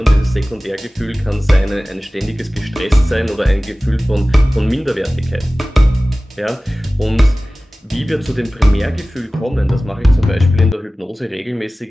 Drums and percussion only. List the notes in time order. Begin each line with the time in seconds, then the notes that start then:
0.06 kick, cross-stick, closed hi-hat
0.25 closed hi-hat
0.42 closed hi-hat
0.60 closed hi-hat
0.78 closed hi-hat
0.95 closed hi-hat
1.14 closed hi-hat
1.32 closed hi-hat
1.49 kick, cross-stick, closed hi-hat
1.67 closed hi-hat
1.86 closed hi-hat
2.03 closed hi-hat
2.21 closed hi-hat
2.39 closed hi-hat
2.56 closed hi-hat
2.76 cross-stick, closed hi-hat
2.92 kick, cross-stick, closed hi-hat
3.10 closed hi-hat
3.28 closed hi-hat
3.46 kick, closed hi-hat
3.63 closed hi-hat
3.81 closed hi-hat
3.99 closed hi-hat
4.17 closed hi-hat
4.34 kick, cross-stick, closed hi-hat
4.52 closed hi-hat
4.70 closed hi-hat
4.88 closed hi-hat
5.05 closed hi-hat
5.23 closed hi-hat
5.40 closed hi-hat
5.59 cross-stick, closed hi-hat
5.76 kick, cross-stick, closed hi-hat
5.95 closed hi-hat
6.12 closed hi-hat
6.30 closed hi-hat
6.48 closed hi-hat
6.66 closed hi-hat
6.84 closed hi-hat
7.02 closed hi-hat
7.19 kick, cross-stick, closed hi-hat
7.37 closed hi-hat
7.55 closed hi-hat
7.73 closed hi-hat
7.90 closed hi-hat
8.08 closed hi-hat
8.26 closed hi-hat
8.45 closed hi-hat
8.62 kick, cross-stick, closed hi-hat
8.80 closed hi-hat
8.98 closed hi-hat
9.16 closed hi-hat
9.34 high tom
9.69 mid tom
10.05 kick, mid tom
10.23 mid tom
10.40 floor tom
10.59 floor tom